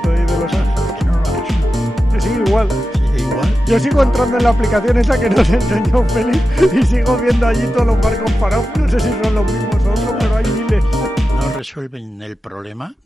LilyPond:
<<
  \new Staff \with { instrumentName = "Violin section" } { \time 4/4 \key c \dorian \tempo 4 = 124 << { bes''2 a''4. a''8~ | a''4. bes''2~ bes''8~ | bes''2 a''2~ | a''4. bes'2~ bes'8~ |
bes'2 a''2~ | a''4. bes''2~ bes''8 | } \\ { <g' f''>2 <f' ees''>4. <bes d'>8~ | <bes d'>4. d''2~ d''8 | <g' f''>2 <f' ees''>4. <bes d'>8~ | <bes d'>4. d''2~ d''8 |
<g' f''>2 <f' ees''>4. <bes d'>8~ | <bes d'>4. d'''2~ d'''8 | } >> }
  \new Staff \with { instrumentName = "Clean electric guitar" } { \time 4/4 \key c \dorian << { r1 | r1 | r1 | r2 r8 a''8 g''8 ees''8 |
r1 | r2 \tuplet 3/2 { r8. bes''16 g''8 } r8 ees''8 | } \\ { <f' g' bes'>8. r4 r16 <ees' f' a'>8 r16 <ees' f' a'>8. <bes d' a'>8~ | <bes d' a'>4 r8 <d' ees' bes'>4 r16 <d' ees' bes'>8. r8 | <f' g' bes'>8. r4 r16 <ees' f' a'>8 r16 <ees' f' a'>8. <bes d' a'>8~ | <bes d' a'>4 r8 <d' ees' bes'>4 r16 <d' ees' bes'>8. r8 |
<f' g' bes'>8. r4 r16 <ees' f' a'>8 r16 <ees' f' a'>8. <bes d' a'>8~ | <bes d' a'>4 r8 <d' ees' bes'>4 r16 <d' ees' bes'>8. r8 | } >> }
  \new Staff \with { instrumentName = "Grand piano" } { \time 4/4 \key c \dorian <g bes d' f' a'>8 <g bes d' f' a'>8 <g bes d' f' a'>16 r16 <g bes d' f' a'>16 r8. <g c' ees' f' a'>16 r8 <g c' ees' f' a'>16 r8 | <bes c' d' f' a'>8 <bes c' d' f' a'>8 <bes c' d' f'>16 r16 <g c' d' ees' bes'>16 r4 <g c' d' ees' c''>16 r4 | <g bes d' f' a'>8 <g bes d' f' a'>8 <g bes d' f' a'>16 r16 <g bes d' f' a'>16 r8. <g c' ees' f' a'>16 r8 <g c' ees' f' a'>16 r8 | <bes c' d' f' a'>8 <bes c' d' f' a'>8 <bes c' d' f' a'>16 r16 <g c' d' ees' bes'>16 r8. <g c' d' ees' bes'>16 r8 <g c' d' ees' bes'>16 r8 |
<g bes d' f' a'>8 <g bes d' f' a'>8 <g bes d' f' a'>16 r16 <g bes d' f' a'>16 r8. <g c' ees' f' a'>16 r8 <g c' ees' f' a'>16 r8 | <bes c' d' f' a'>8 <bes c' d' f' a'>8 <bes c' d' f' a'>16 r16 <g c' d' ees' bes'>16 r8. <g c' d' ees' bes'>16 r8 <g c' d' ees' bes'>16 r8 | }
  \new Staff \with { instrumentName = "Fingered electric bass" } { \clef bass \time 4/4 \key c \dorian g,8 g,,8 g,8 g,,8 f,8 f,,8 f,8 bes,8 | bes,,8 bes,8 bes,,8 c8 c,8 c8 c,8 c8 | g,8 g,,8 g,8 g,,8 f,8 f,,8 f,8 bes,8 | bes,,8 bes,8 bes,,8 c8 c,8 c8 c,8 c8 |
g,8 g,,8 g,8 g,,8 f,8 f,,8 f,8 bes,8 | bes,,8 bes,8 bes,,8 c8 c,8 c8 c,8 c8 | }
  \new DrumStaff \with { instrumentName = "Drums" } \drummode { \time 4/4 <hh bd>16 hh16 hho16 hh16 <hh bd sn>16 hh16 hho16 hh16 <hh bd>16 hh16 hho16 hh16 <hh bd sn>16 hh16 hho16 hh16 | <hh bd>16 hh16 hho16 hh16 <hh bd sn>16 hh16 hho16 hh16 <hh bd>16 hh16 hho16 hh16 <hh bd sn>16 hh16 hho16 hh16 | <hh bd>16 hh16 hho16 hh16 <hh bd sn>16 hh16 hho16 hh16 <hh bd>16 hh16 hho16 hh16 <hh bd sn>16 hh16 hho16 hh16 | <hh bd>16 hh16 hho16 hh16 <hh bd sn>16 hh16 hho16 hh16 <hh bd>16 hh16 hho16 hh16 <hh bd sn>16 hh16 hho16 hh16 |
<hh bd>16 hh16 hho16 hh16 <hh bd sn>16 hh16 hho16 hh16 <hh bd>16 hh16 hho16 hh16 <hh bd sn>16 hh16 hho16 hh16 | <hh bd>16 hh16 hho16 hh16 <hh bd sn>16 hh16 <hho sn>16 hh16 <hh bd>16 hh16 hho16 hh16 <hh bd sn>16 hh16 hho16 hh16 | }
>>